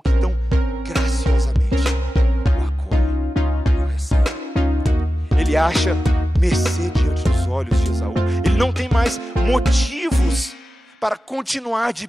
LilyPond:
<<
  \new Staff \with { instrumentName = "Synth stab" } { \time 4/4 \key bes \minor \tempo 4 = 100 <c' des' bes'>16 r8 <c' des' bes'>8. <c' des' bes'>8 <c' des' bes'>16 r8 <c' des' bes'>8. <c' des' bes'>8 | <des' ees' f'>16 r8 <des' ees' f'>8. <des' ees' f'>8 <des' ees' f'>16 r8 <des' ees' f'>8. <des' ees' f'>8 | <bes ees' ges'>16 r8 <bes ees' ges'>8. <bes ees' ges'>8 <bes ees' ges'>16 r8 <bes ees' ges'>8. <bes ees' ges'>8 | <a c' f'>16 r8 <a c' f'>8. <a c' f'>8 <a c' f'>16 r8 <a c' f'>8. <a c' f'>8 |
<bes c' des'>16 r8 <bes c' des'>8 r2 r8. | }
  \new Staff \with { instrumentName = "808-style bass" } { \clef bass \time 4/4 \key bes \minor bes,,8. aes,,8. bes,,8 bes,,8. c,8. bes,,8 | des,8. c,8. des,8 des,8. c,16 r8 des,8 | ees,8. des,8. ees,8 ees,8. f,8. ees,8 | f,8. ees,8. f,8 f,8. ees,16 r8 a,,8 |
bes,,16 r8 bes,,8 r2 r8. | }
  \new DrumStaff \with { instrumentName = "Drums" } \drummode { \time 4/4 bd8. bd16 r8 sn8 bd8 bd8 <ss sn>8 bd8 | bd8. bd16 r4 bd8. bd16 <ss sn>4 | <hh bd>8. bd16 hh8 sn8 <hh bd>8 bd8 <hh ss sn>8 bd8 | <hh bd>8. bd16 hh4 <hh bd>8 sn16 bd16 <hh sn>4 |
<bd sn>8. <cymc bd>16 r4 r4 r4 | }
>>